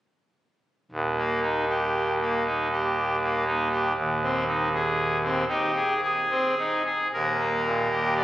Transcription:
pipe organ
0.91 D#1 D#2
1.17 A#3
1.42 D#4
1.69 G4
2.21 A#3
2.46 D#4
2.72 G4
3.22 A#3
3.46 D#4
3.71 G4
3.96 D#1 D#2
4.22 C4
4.48 D#4
4.74 G#4
5.23 C4
5.48 D#4 G4
5.76 G#4
6.02 G#4
6.30 C4
6.59 D#4
6.85 G#4
7.13 D#1 D#2 A#4
7.39 A#3
7.64 A#2
7.91 G4
8.16 D5

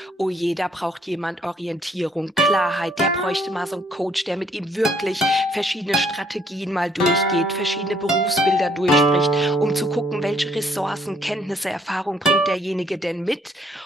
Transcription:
koto
Already playing: G4 G5
0.17 F#4
0.39 F4
2.38 D5
2.99 F4
3.26 G4
4.85 G#5
5.21 G5
5.94 G#5
7.00 G3
7.06 F5
7.24 F#5
7.35 G5
8.09 F5
8.37 G5
8.88 D3 D5
12.26 D5

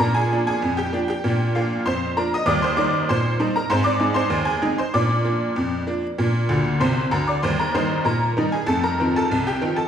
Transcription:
honky-tonk piano
0.00 A#2 D4 A#4 A#5
0.14 G#4 G#5
0.32 F3 A#3 D4
0.47 G#4 G#5
0.62 F2
0.77 G4 G5
0.93 F3 A#3 D4
1.08 G4 G5
1.24 A#2 D4
1.55 F3 A#3 D4 F4 F5
1.86 F2 C5 C6
2.17 F3 A#3 D4 A#4 A#5
2.34 D#5 D#6
2.46 D#2 G3 D5 D6
2.62 C5 C6
2.77 G3 A#3 D#4 D5 D6
3.09 A#2 C5 C6
3.40 G3 A#3 D#4
3.56 A#4 A#5
3.70 G#2 C4 C5 C6
3.84 D5 D6
4.00 G#3 C4 D#4
4.14 C5 C6
4.30 D#2
4.45 G#4 G#5
4.62 G#3 C4 D#4
4.78 C5 C6
4.94 A#2 D4 D5 D6
5.24 F3 A#3 D4
5.56 F2
5.87 F3 A#3 D4
6.18 A#2 D4
6.49 D2 D3
6.80 C2 C3 C5 C6
7.11 D2 D3 A#4 A#5
7.27 D5 D6
7.42 D#2 G3 C5 C6
7.59 A#4 A#5
7.74 D#3 G3 D#4 C5 C6
8.05 A#2 A#4 A#5
8.37 D#3 G3 D#4
8.52 G#4 G#5
8.66 F2 A3 A4 A5
8.83 A#4 A#5
9.00 D#3 F3 C4
9.16 A4 A5
9.31 C2
9.47 G4 G5
9.62 D#3 F3 C4
9.77 A4 A5

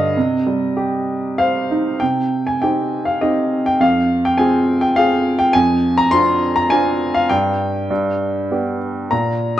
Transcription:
upright piano
Already playing: G2 D3 D#5 F5
0.17 C3
0.47 G3
0.77 G4
1.38 C5 F5
1.71 D#4
2.00 C3 G5
2.47 G#5
2.62 C4 D#4 G4 G5
3.05 F5
3.21 C4 D#4 G4 D#5
3.66 G5
3.80 F2 F5
4.25 G5
4.38 C4 F4 G#4 G#5
4.81 G5
4.96 C4 F4 G#4 F5
5.39 G5
5.53 F2 G#5
5.98 A#5
6.11 C4 D4 F4 C6
6.56 A#5
6.70 C4 D4 F4 G#5
7.14 F5
7.29 G2 G5
7.90 G2
8.51 B3 D4 G4
9.11 A#2 A#5

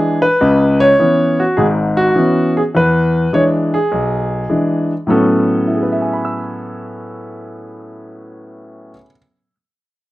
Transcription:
grand piano
Already playing: E3 G#3 D4 G#4
0.22 B4
0.41 C#2 C#3
0.80 C#5
0.99 E3 B3 C#4
1.40 F#4
1.57 G#1 G#2 G#4
1.97 F#4
2.15 E3 B3 C#4
2.57 G#4
2.75 E2 B4
3.33 E3 G#3 D4 C#5
3.74 G#4
3.92 B1
4.49 E3 G#3 D4
5.07 A2 F#3 B3 C#4 A4
5.67 E4
5.75 G#4
5.83 B4
5.92 E5
6.02 G#5
6.13 B5
6.25 E6

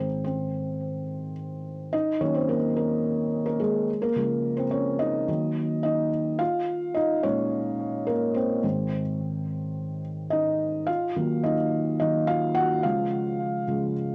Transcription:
felt piano
Already playing: G#2 D#3 C4 C5
0.24 C4 C5
1.93 D#4 D#5
2.20 D#3 F#3 A#3 C#4 C#5
2.34 C4 C5
2.49 A#3 A#4
2.76 A#3 A#4
3.46 A#3 A#4
3.60 G#3 G#4
4.02 A#3 A#4
4.16 C#3 F3 G#3
4.57 C4 C5
4.71 C#4 C#5
4.99 D#4 D#5
5.28 D#3 F#3 A#3
5.83 D#4 D#5
6.39 F4 F5
6.94 D#4 D#5
7.23 A#2 G#3 C#4 C#5
8.07 A#3 A#4
8.34 C4 C5
8.63 G#2 D#3 C4
10.30 D#4 D#5
10.86 F4 F5
11.16 D#3 F#3 A#3
11.43 D#4 D#5
11.99 D#3 F#3 A#3 D#4 D#5
12.27 F4 F5
12.55 F#4 F#5
12.83 C#3 F3 G#3 F4 F5
13.68 C#3 F3 G#3

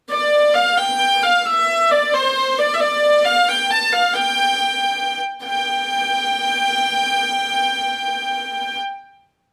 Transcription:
hurdy-gurdy
0.10 D5
0.54 F5
0.78 G5
1.23 F5
1.46 E5
1.91 D5
2.14 C5
2.59 D5
2.74 E5
2.80 D5
3.25 F5
3.49 G5
3.71 A5
3.93 F5
4.14 G5
5.44 G5

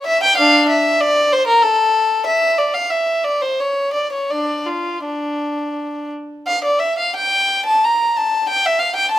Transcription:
violin
0.06 E5
0.23 G5
0.37 D4 F5
0.69 E5
1.01 D5
1.32 C5
1.47 A#4
1.62 A4
2.27 E5
2.58 D5
2.74 F5
2.90 E5
3.24 D5
3.41 C5
3.60 C#5
3.93 D5
4.13 C#5
4.30 D4 D5
4.67 F4
5.05 D4
6.47 F5
6.64 D5
6.79 E5
6.99 F5
7.16 G5
7.66 A5
7.84 A#5
8.16 A5
8.49 G5
8.66 E5
8.79 F5
8.96 G5
9.11 A5

